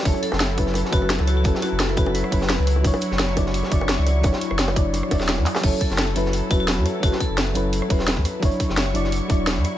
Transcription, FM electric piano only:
X:1
M:4/4
L:1/8
Q:"Swing 16ths" 1/4=172
K:F#m
V:1 name="FM electric piano"
[F,CEA]3 [F,CEB] z [F,CEB] z2 | [F,CEA]3 [F,CEB] z [F,CEB] z2 | [F,DEc]3 [F,DEd] z [F,DEd] z2 | [F,DEc]3 [F,DEd] z [F,DEd]3 |
[F,CEA]3 [F,CEB] z [F,CEB] z2 | [F,CEA]3 [F,CEB] z [F,CEB] z2 | [F,DEc]3 [F,DEd] z [F,DEd] z2 |]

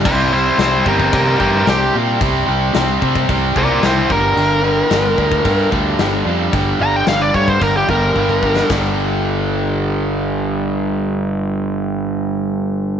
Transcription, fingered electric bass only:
X:1
M:4/4
L:1/8
Q:1/4=111
K:Gdor
V:1 name="Fingered electric bass" clef=bass
C,,2 C,, G,,, C, G,, C,, B,, | C,, C,, C,, C, C,, C,, C,, G,,, | G,,,2 G,,, D,, G,, D,, G,,, F,, | G,,, G,,, G,,, G,, G,,, G,,, G,,,2 |
G,,,8- | G,,,8 |]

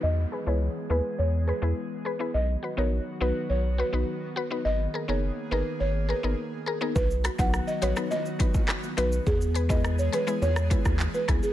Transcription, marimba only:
X:1
M:4/4
L:1/16
Q:1/4=104
K:B
V:1 name="Marimba"
d2 z c z2 B z c z B z4 z | d2 z c z2 B z c z B z4 z | d2 z c z2 B z c z B z4 z | B2 z f z d c z d3 z3 B z |
G2 z d z c B z c3 z2 B z G |]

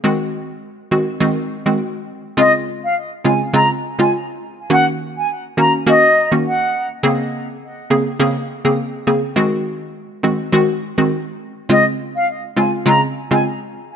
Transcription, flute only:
X:1
M:4/4
L:1/16
Q:"Swing 16ths" 1/4=103
K:Db
V:1 name="Flute"
z16 | e z2 f z2 a z b z2 a z4 | g z2 a z2 b z e3 z g3 z | z16 |
z16 | e z2 f z2 a z b z2 a z4 |]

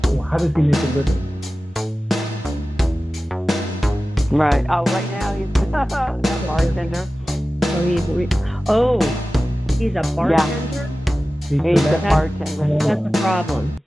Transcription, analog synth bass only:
X:1
M:4/4
L:1/16
Q:1/4=87
K:Dmix
V:1 name="Analog synth bass" clef=bass
D,,3 E,,3 F,,4 A,,4 D,,2 | E,,3 F,,3 ^G,,4 B,,4 ^G,,,2 | A,,,3 B,,,3 C,,4 D,,4 F,,,2 | G,,,3 A,,,3 B,,,4 D,,4 C,,2 |
D,,3 E,,3 F,,4 A,,4 D,,2 |]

